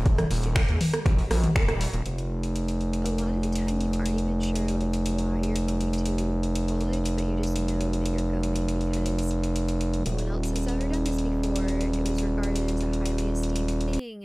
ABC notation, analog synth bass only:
X:1
M:4/4
L:1/16
Q:1/4=120
K:Ebmix
V:1 name="Analog synth bass" clef=bass
E,,, z E,,,2 z E,, z2 B,,, z B,,, z E,,,2 z E,,, | F,,,16- | F,,,16- | F,,,16- |
F,,,16 | E,,,16- | E,,,16 |]